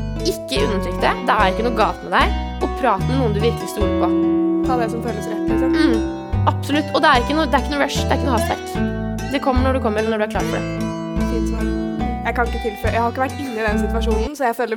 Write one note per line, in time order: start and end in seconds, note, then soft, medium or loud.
0.00 0.27 G1 medium
0.00 0.15 A3 soft
0.00 0.18 B4 medium
0.16 0.55 E4 soft
0.16 0.30 A4 medium
0.56 1.09 F#1 medium
0.56 1.38 F#3 medium
0.56 0.68 B4 medium
0.92 0.97 E4 medium
0.98 1.37 C4 soft
0.98 1.41 D#4 medium
1.38 1.90 A1 medium
1.38 1.77 F#3 soft
1.38 1.80 E4 medium
1.81 2.18 C4 soft
1.81 2.20 F#4 medium
2.19 2.71 B1 medium
2.19 2.99 B3 medium
2.19 2.60 D#4 medium
2.61 3.00 B3 medium
2.61 2.98 F#4 soft
2.99 3.51 D#2 medium
2.99 3.38 B3 medium
2.99 3.38 D#4 medium
3.39 3.60 D#4 medium
3.39 3.79 F#4 soft
3.60 5.01 E4 medium
3.80 4.34 E2 medium
3.80 5.44 F#3 medium
4.23 4.62 B3 soft
4.64 5.18 D#2 medium
4.64 5.04 G3 soft
4.64 5.07 D#4 medium
5.07 5.47 B3 soft
5.07 5.93 E4 medium
5.48 6.02 C2 medium
5.48 7.11 C3 medium
5.91 6.31 G3 soft
5.91 6.71 F#4 medium
6.33 6.86 G2 medium
6.33 6.72 B3 medium
6.73 7.13 G3 soft
6.73 7.16 G4 medium
7.13 7.66 C2 medium
7.13 7.97 G3 medium
7.13 7.53 B4 medium
7.56 7.95 B3 soft
7.56 7.96 A4 medium
7.95 8.47 E2 medium
7.95 8.36 G3 medium
7.95 8.37 E4 medium
8.37 8.75 B3 soft
8.37 9.13 F#4 medium
8.75 9.27 A1 loud
8.75 9.17 A3 medium
9.18 9.55 A3 medium
9.18 9.92 G4 medium
9.55 10.07 E2 medium
9.55 9.95 A3 medium
9.98 10.35 A3 soft
9.98 10.09 A4 medium
10.35 10.87 A1 medium
10.39 11.97 E3 medium
10.39 10.75 C5 medium
10.77 11.16 A3 soft
10.77 11.20 B4 medium
11.16 11.70 A#1 medium
11.16 11.57 A3 soft
11.21 11.57 E4 medium
11.58 11.99 A3 soft
11.58 12.46 F#4 medium
11.99 12.54 B1 medium
11.99 12.43 B3 medium
12.44 12.84 B3 soft
12.44 12.87 G4 medium
12.84 13.38 F#2 medium
12.84 13.26 B3 soft
12.84 13.29 F#4 medium
13.28 13.67 B3 soft
13.28 14.11 G4 medium
13.68 14.20 B1 medium
13.68 14.27 A3 medium
14.11 14.27 B3 soft
14.11 14.27 A4 medium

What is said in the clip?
Ikke undertrykk det. Det er ikke noe galt med deg. Og prat med noen du virkelig stoler på. Ta det som føles rett, liksom. Absolutt. Og det er ikke noe, det er ikke noe rush, det er ikke noe hastverk. Det kommer når du kommer, og når du er klar for det. Fint svar. Jeg kan ikke tilføye Jeg har ikke vært inne i den situasjonen, så jeg føler